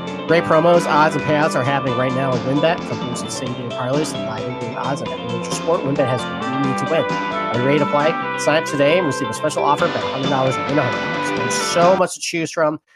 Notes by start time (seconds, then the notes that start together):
Already playing: C3 F3 A3
0.07 F#2 D4 A4, closed hi-hat
0.19 C5
0.28 G2 G3 F4 G4 B4, kick, closed hi-hat
0.52 F4 D5, closed hi-hat
0.63 A4 B4
0.73 G2 F4 B4, snare, closed hi-hat
0.85 D5
0.95 D4 E5, kick, closed hi-hat
1.10 B4
1.19 G2 B4, kick, snare, closed hi-hat
1.31 A4
1.42 D3 G3 D5, closed hi-hat
1.54 B4
1.64 D2 F4 C5, closed hi-hat
1.87 F2 F3 A3 D4 F4 A4 B4 D5, kick, closed hi-hat
1.99 F2 C5
2.09 F3 A4, closed hi-hat
2.22 F2 B4
2.32 F4 C5, snare, closed hi-hat
2.55 A3 B4, closed hi-hat
2.68 F2 A4
2.78 kick, snare
2.90 A4, snare
3.01 F2 C3 D5, high tom
3.12 mid tom
3.23 A2 D4 A4, mid tom
3.35 C5, floor tom
3.46 C2 C3 G4 C5, kick, closed hi-hat
3.70 A4 E5, closed hi-hat
3.81 B4 C5
3.93 C2 G4, snare, closed hi-hat
4.03 D5
4.15 G3 E5, kick, closed hi-hat
4.37 C2 C3 B4, kick, closed hi-hat
4.50 A4
4.60 C3 D3, closed hi-hat
4.72 B4
4.83 E2 E3 C5, closed hi-hat
5.05 F2 F3 F4 B4, kick, closed hi-hat
5.17 F2 C5
5.29 F3 A4, closed hi-hat
5.40 F2 B4
5.51 F4 C5, snare, closed hi-hat
5.74 A3 B4, closed hi-hat
5.85 F2 A4
5.95 G4, kick, closed hi-hat
6.08 A4
6.19 F2 C3 F4 D5, closed hi-hat
6.41 A2 D4 G4 A4, closed hi-hat
6.53 C5
6.63 G2 G3 D4 F4 B4, kick, closed hi-hat
6.86 F4 D5, closed hi-hat
6.99 B4
7.09 G2 F4, snare, closed hi-hat
7.21 D5
7.31 D4 A4 E5, kick, closed hi-hat
7.54 G2 G3 B4, kick, closed hi-hat
7.65 A4
7.76 G3 A3 A4, closed hi-hat
7.88 B4
7.99 D2 B3 G4 C5, snare, closed hi-hat
8.20 C3 G3 E4 G4 B4
8.34 C5
8.45 G4
8.56 B4
8.67 G4 C5
8.89 G3 B4
9.02 A4
9.24 A4
9.35 C3 C5
9.58 E4 G4
9.68 B4
9.78 G1 D3 F3 G3 B3 D4 B4 D5, kick, crash
10.01 G1 F4 B4, muted overdriven electric guitar stroke, ride
10.14 D5
10.23 G2 A4 D5, muted overdriven electric guitar stroke, snare, ride
10.36 B4 F5
10.45 G1 D4 D5, muted overdriven electric guitar stroke, kick, snare, ride
10.50 F4 A4
10.59 B4
10.67 D3 F3 B3 D4, kick, ride
10.72 F4 B4
10.81 F1 G4
10.92 D5, muted overdriven electric guitar stroke, snare, ride
11.04 E2
11.14 G1 D3 F3 B3 D4 F4 C5, ride
11.28 G4
11.36 D2 D3 F3 G3 B3 D4 F4 B4, kick, ride
11.49 B4
11.59 F4 A4 D5, muted overdriven electric guitar stroke, ride
11.71 G1
11.81 F1 F4 G4 F5, muted overdriven electric guitar stroke, snare, ride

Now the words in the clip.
Great promos, odds, and payouts are happening right now at WynnBET from boosted same game parlays to live in game odds on every major sport. WynnBET has what you need to win. Are you ready to play? Sign up today and receive a special offer. Bet $100, win $100. There's so much to choose from